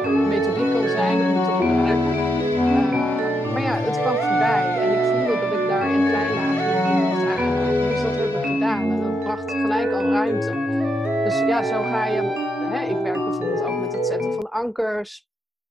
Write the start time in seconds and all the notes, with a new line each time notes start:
Already playing: A3
0.04 F#2 E3 C#4 F#4 A4
0.31 A4
0.57 B2 C#4 B4
0.83 A4 C#5
0.97 F#3
1.09 C#4
1.35 F#4
1.49 F#3
1.61 E2 D3 G#3 B3 E4
1.88 G#4
2.14 E2 B3
2.40 B3 G#4
2.54 E2
2.67 C#4
2.92 B2 A3 B3 C#4 D4
3.18 D4 A4
3.45 A2 D4
3.85 D3
3.97 B4 D5
4.22 D4 F#5
4.36 D3
4.74 B2 F#4 E5 F5
5.16 B2
5.27 B3 D5
5.55 F#4
5.68 D3
5.79 F#2 E3 C#4 F#4 C#5 D5
6.07 A4
6.33 B2 C#4
6.58 A4 F#5
6.73 F#3
6.85 C#4
6.98 E5
7.11 F#4 C#5 D5
7.25 B2
7.37 E2 D3 G#3 B3 E4 B4
7.64 G#4
7.91 E2 B3
8.18 G#4
8.30 C#3
8.44 C#4
8.70 F#2 A3
8.96 A4
9.22 A4
9.35 F#2
9.49 C#4 C#5 D5
9.73 A4 B4
10.00 F#2 C#4
10.27 A2 G#4 C#5 D5
10.53 C#3 C#4
10.67 A2
10.80 D5 E5
11.05 G#4 E5
11.31 C#3 C#4
11.57 B2 A4 G5
11.84 B3
12.10 D4 G4
12.24 B2
12.36 D4
12.62 E4
12.88 B2 G4
13.15 B2 D4 F#4
13.41 E3 G#4 A4
13.55 B2
13.67 B3
13.93 A4 B4
14.20 E3 B3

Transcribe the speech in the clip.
methodiek kan zijn om te gebruiken. Ja. Uh, maar ja, het kwam voorbij en ik voelde dat ik daar een klein laagje in mocht aanraken. Dus dat hebben we gedaan en dat bracht gelijk al ruimte. Dus ja, zo ga je. Hè, ik werk bijvoorbeeld ook met het zetten van ankers.